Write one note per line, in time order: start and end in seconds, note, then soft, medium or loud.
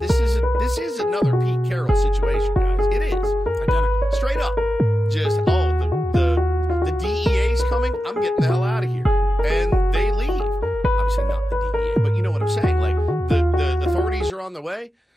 0.09 0.74 B1 loud
0.09 0.41 A#4 loud
0.43 0.52 B4 medium
0.55 0.71 B4 medium
0.77 0.94 A#4 medium
0.99 1.31 G#4 medium
1.22 1.86 B2 loud
1.33 1.86 F#4 medium
1.89 2.53 F#1 loud
1.89 2.20 G#4 loud
2.23 2.31 A#4 medium
2.34 2.51 G#4 medium
2.56 3.47 F#1 loud
2.56 2.73 F#4 medium
2.79 3.10 G#4 medium
3.12 3.20 F#4 medium
3.23 3.40 G#4 medium
3.46 3.58 F#2 loud
3.46 3.63 A#4 medium
3.57 3.67 F#1 loud
3.68 4.76 G#1 loud
3.68 4.00 B4 loud
4.02 4.10 C#5 medium
4.13 4.30 C#5 medium
4.35 4.52 B4 medium
4.57 5.21 A#4 medium
4.80 5.44 G#2 loud
5.25 5.42 G#4 medium
5.47 5.93 D#2 loud
5.47 5.79 F#4 loud
5.81 5.89 G#4 medium
5.92 6.05 D#3 loud
5.92 6.09 F#4 medium
6.03 6.14 D#2 medium
6.14 6.94 D#2 loud
6.14 6.31 F4 medium
6.37 6.68 F#4 medium
6.70 6.78 F4 medium
6.82 6.98 F#4 medium
6.93 7.11 C#2 loud
7.04 7.21 G#4 medium
7.09 7.25 D#2 loud
7.26 7.91 B1 loud
7.26 7.58 A#4 loud
7.60 7.68 B4 medium
7.71 7.88 B4 medium
7.93 8.10 A#4 medium
8.16 8.47 G#4 medium
8.38 9.03 B2 loud
8.49 9.02 F#4 medium
9.05 9.70 F#1 loud
9.05 9.37 G#4 loud
9.39 9.47 A#4 medium
9.50 9.67 G#4 medium
9.72 10.63 F#1 loud
9.72 9.89 F#4 medium
9.95 10.27 G#4 medium
10.29 10.37 F#4 medium
10.40 10.56 G#4 medium
10.62 10.75 F#2 loud
10.62 10.79 A#4 medium
10.73 10.84 F#1 loud
10.84 11.92 G#1 loud
10.84 11.16 B4 loud
11.18 11.26 C#5 medium
11.29 11.46 C#5 medium
11.52 11.69 B4 medium
11.74 12.37 A#4 medium
11.96 12.61 G#2 loud
12.41 12.58 G#4 medium
12.63 13.10 D#2 loud
12.63 12.95 F#4 loud
12.97 13.06 G#4 medium
13.08 13.21 D#3 loud
13.08 13.25 F#4 medium
13.19 13.30 D#2 loud
13.31 14.11 D#2 loud
13.31 13.48 F4 medium
13.54 13.85 F#4 medium
13.86 13.95 F4 medium
13.98 14.15 F#4 medium
14.09 14.27 C#2 loud
14.20 14.30 G#4 medium
14.26 14.30 D#2 loud